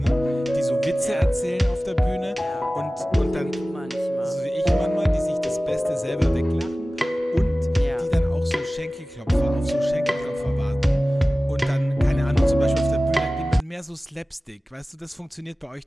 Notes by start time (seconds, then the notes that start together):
0.04 C#3 B3, kick, closed hi-hat
0.08 E4 B4 D#5
0.46 C#5, closed hi-hat
0.83 closed hi-hat
1.22 B4, kick
1.60 kick, closed hi-hat
1.98 D#5 F#5, kick
2.36 E5 G#5, closed hi-hat
2.62 G#5 B5
2.76 E5 G#5
3.00 C#5 E5
3.11 F#3 E4, kick, closed hi-hat
3.15 G#4 A4
3.53 closed hi-hat
3.91 C#5, closed hi-hat
4.55 C#5
4.65 F3 D#4 F5, kick, closed hi-hat
4.69 A4 B4 D#5
5.05 kick
5.43 G4 B4, closed hi-hat
5.68 A4 C5
5.85 C5 D#5
6.08 G4 B4
6.19 E2 B3 E4, kick, closed hi-hat
6.24 G#4 C#5
6.61 closed hi-hat
6.98 B4, cross-stick, closed hi-hat
7.37 D#2, kick
7.75 B4, kick, closed hi-hat
8.13 E2, kick
8.51 cross-stick, closed hi-hat
9.27 C#2 C#3 B3, kick, closed hi-hat
9.31 D4 F4 C#5
9.64 C#5
9.69 D5, closed hi-hat
10.06 B4, cross-stick, closed hi-hat
10.46 C#2
10.83 C#3 C#5, kick, closed hi-hat
11.21 C#2, kick, closed hi-hat
11.59 C#3, cross-stick, closed hi-hat
11.97 C#3 B3 F4 D5
12.01 C#2, kick
12.36 C#2 C#3 B3 C#5, kick, closed hi-hat
12.40 E4 C#5
12.63 E5
12.77 closed hi-hat, shaker
13.14 F#5, cross-stick, closed hi-hat
13.53 B1, kick, shaker